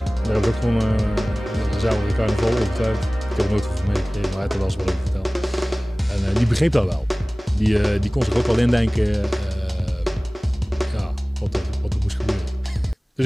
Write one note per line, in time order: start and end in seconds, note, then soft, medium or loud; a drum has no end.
0.06 1.01 C2 loud
0.06 5.95 G3 medium
0.06 5.95 A#3 medium
0.06 5.95 C4 medium
0.06 5.95 D#4 medium
0.06 kick loud
0.06 closed hi-hat medium
0.17 closed hi-hat soft
0.25 closed hi-hat medium
0.35 snare medium
0.44 snare loud
0.44 closed hi-hat medium
0.54 closed hi-hat soft
0.62 closed hi-hat medium
0.81 closed hi-hat medium
0.91 kick medium
0.99 1.35 G1 loud
0.99 kick loud
0.99 closed hi-hat medium
1.17 snare loud
1.17 closed hi-hat medium
1.28 kick loud
1.36 closed hi-hat medium
1.46 snare soft
1.54 1.82 C2 loud
1.54 kick loud
1.54 open hi-hat medium
1.65 closed hi-hat soft
1.73 kick loud
1.73 closed hi-hat medium
1.83 3.01 C2 loud
1.83 snare medium
1.91 snare loud
1.91 closed hi-hat medium
2.10 kick loud
2.10 closed hi-hat medium
2.28 snare loud
2.28 closed hi-hat medium
2.39 snare medium
2.39 closed hi-hat medium
2.43 snare medium
2.43 closed hi-hat medium
2.47 snare medium
2.47 closed hi-hat medium
2.52 snare medium
2.52 closed hi-hat medium
2.57 snare medium
2.57 closed hi-hat medium
2.61 snare medium
2.61 closed hi-hat medium
2.66 closed hi-hat medium
2.76 snare medium
2.84 closed hi-hat medium
2.94 snare soft
3.03 3.97 C2 loud
3.03 kick loud
3.03 closed hi-hat medium
3.13 closed hi-hat soft
3.21 closed hi-hat medium
3.31 snare medium
3.40 snare loud
3.40 closed hi-hat medium
3.50 closed hi-hat soft
3.58 closed hi-hat medium
3.77 closed hi-hat medium
3.87 kick medium
3.95 4.31 G1 loud
3.95 snare loud
3.95 closed hi-hat medium
4.06 closed hi-hat soft
4.14 closed hi-hat medium
4.24 snare loud
4.24 closed hi-hat medium
4.32 closed hi-hat medium
4.43 kick medium
4.51 4.78 C2 loud
4.51 snare loud
4.51 closed hi-hat medium
4.61 closed hi-hat soft
4.69 kick loud
4.69 closed hi-hat medium
4.80 5.82 C2 loud
4.80 snare medium
4.88 snare loud
4.88 closed hi-hat medium
5.06 kick loud
5.06 closed hi-hat medium
5.25 snare loud
5.25 closed hi-hat medium
5.35 snare loud
5.35 closed hi-hat medium
5.44 snare loud
5.44 closed hi-hat medium
5.54 snare medium
5.54 closed hi-hat medium
5.58 snare medium
5.58 closed hi-hat medium
5.62 snare loud
5.62 closed hi-hat medium
5.72 snare loud
5.72 closed hi-hat medium
5.81 5.98 A#1 medium
5.99 6.93 C#2 loud
5.99 kick loud
5.99 closed hi-hat medium
5.99 crash medium
6.09 closed hi-hat soft
6.18 closed hi-hat medium
6.28 snare medium
6.36 snare loud
6.36 closed hi-hat medium
6.46 closed hi-hat soft
6.55 closed hi-hat medium
6.73 closed hi-hat medium
6.83 kick medium
6.92 7.27 G#1 medium
6.92 kick loud
6.92 closed hi-hat medium
7.10 snare loud
7.10 closed hi-hat medium
7.20 kick loud
7.29 closed hi-hat medium
7.39 snare soft
7.47 7.74 C#2 loud
7.47 kick loud
7.47 open hi-hat medium
7.57 closed hi-hat soft
7.66 kick loud
7.66 closed hi-hat medium
7.76 8.76 C#2 loud
7.76 snare medium
7.84 snare loud
7.84 closed hi-hat medium
8.03 kick loud
8.03 closed hi-hat medium
8.21 snare loud
8.21 closed hi-hat medium
8.32 snare medium
8.32 closed hi-hat medium
8.36 snare medium
8.36 closed hi-hat medium
8.40 snare medium
8.40 closed hi-hat medium
8.45 snare medium
8.45 closed hi-hat medium
8.50 snare medium
8.50 closed hi-hat medium
8.54 snare medium
8.54 closed hi-hat medium
8.59 closed hi-hat medium
8.69 snare medium
8.77 8.94 C#2 loud
8.77 closed hi-hat medium
8.87 snare soft
8.95 9.89 C#2 loud
8.95 kick loud
8.95 closed hi-hat medium
9.06 closed hi-hat soft
9.14 closed hi-hat medium
9.24 snare medium
9.33 snare loud
9.33 closed hi-hat medium
9.43 closed hi-hat soft
9.51 closed hi-hat medium
9.69 closed hi-hat medium
9.80 kick loud
9.88 10.24 G#1 medium
9.88 kick loud
9.88 closed hi-hat medium
10.06 snare loud
10.06 closed hi-hat medium
10.17 kick loud
10.25 closed hi-hat medium
10.35 snare soft
10.43 10.71 C#2 loud
10.43 kick loud
10.43 open hi-hat medium
10.54 closed hi-hat soft
10.62 kick loud
10.62 closed hi-hat medium
10.72 11.73 C#2 loud
10.72 snare medium
10.81 snare loud
10.81 closed hi-hat medium
10.99 kick medium
10.99 closed hi-hat medium
11.18 closed hi-hat medium
11.36 closed hi-hat medium
11.46 kick medium
11.55 snare loud
11.55 closed hi-hat medium
11.65 closed hi-hat soft
11.73 11.90 C#2 loud
11.73 closed hi-hat medium
11.92 12.86 C2 loud
11.92 kick loud
11.92 closed hi-hat medium
12.02 closed hi-hat soft
12.10 closed hi-hat medium
12.20 snare medium
12.29 snare loud
12.29 closed hi-hat medium
12.39 closed hi-hat soft
12.47 closed hi-hat medium
12.66 closed hi-hat medium
12.76 kick loud
12.84 12.93 G1 loud
12.84 kick loud
12.84 closed hi-hat medium